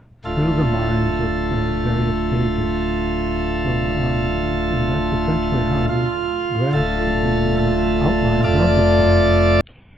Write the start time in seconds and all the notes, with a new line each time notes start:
0.25 D1 D2 A3 F4 A4
5.89 F4
6.73 D1 D2 A3 F4 A4
7.58 A4
8.44 F1 F2 A3 F4 A4 D5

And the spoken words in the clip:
through the minds of uh, various stages. So, um, and that's essentially how we grasp the uh, outlines of the plan.